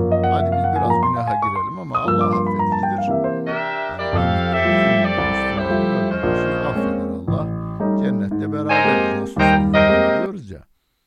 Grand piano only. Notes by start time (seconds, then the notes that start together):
Already playing: F#2 F3 A#3
0.12 D#5
0.24 F#5
0.39 E5
0.52 F5
0.64 F#5
0.76 G#5
0.83 F#2 F3 A#3
0.90 A#5
1.03 C6
1.16 F5
1.27 G#5
1.42 C#6
1.56 C6
1.95 D#6
2.04 G2 F3 A#3 E6
2.21 D6
2.33 C6
2.47 B5
2.59 A#5
2.72 A5
2.83 G5
2.98 F5
3.07 C3 E3 A#3 E5
3.24 C5
4.13 F2
4.65 F3 G3 A3 E4
5.18 C2
5.69 F3 G3 A3 E4
6.23 A#1 A#2
6.75 G#3 A#3 C4 C#4
7.28 A1
7.80 G3 A3 C#4 D#4
8.31 G#2
8.84 G#3 A#3 C4 G4
9.36 D#2 G3
9.89 G#3 A#3 C4 G4